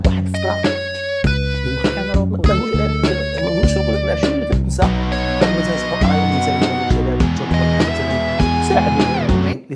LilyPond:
<<
  \new Staff \with { instrumentName = "Lead electric guitar" } { \time 4/4 \key e \major \tempo 4 = 101 r8 dis''8 cis''4 b'4. r8 | a'4 cis''8 d''2 r8 | r8 cis''8 dis''4 fis''4. r8 | r8 dis''8 e''4 gis''4. r8 | }
  \new Staff \with { instrumentName = "Steel-string acoustic guitar" } { \time 4/4 \key e \major r1 | r1 | <b, fis b dis' fis'>4 <fis b dis' fis'>8 <b dis' fis'>8 <fis b dis' fis'>8 <b dis' fis'>4 <b dis' fis'>8 | <e, b, e gis b gis'>4 <e gis b gis'>8 <e gis b gis'>8 <e gis b gis'>8 <e gis b gis'>4 <fis a cis' fis'>8 | }
  \new Staff \with { instrumentName = "Overdriven electric guitar" } { \clef bass \time 4/4 \key e \major r1 | r1 | <b, fis b dis' fis'>2 <b, fis b dis' fis'>2 | <e, b, e gis b gis'>2 <e, b, e gis b gis'>4. <fis, cis fis a cis' fis'>8 | }
  \new Staff \with { instrumentName = "Fingered electric bass" } { \clef bass \time 4/4 \key e \major fis,2 cis,4. fis,8 | d,16 r16 d,4. d,4. c,8 | b,,2 fis,4. b,,8 | e,16 r16 e,4. e,4. fis,8 | }
  \new DrumStaff \with { instrumentName = "Drums" } \drummode { \time 4/4 <hh bd>8 hh8 <hh sn>8 hh8 <hh bd>8 hh8 <hh sn>8 <hh bd>8 | <hh bd>8 hh8 <hh sn>8 hh8 <hh bd>8 hh8 <hh sn>8 <hh bd>8 | <hh bd>8 hh8 <hh sn>8 hh8 <hh bd>8 hh8 <hh sn>8 <hh bd>8 | <hh bd>8 hh8 <hh sn>8 hh8 <hh bd>8 hh8 <hh sn>8 <hh bd>8 | }
>>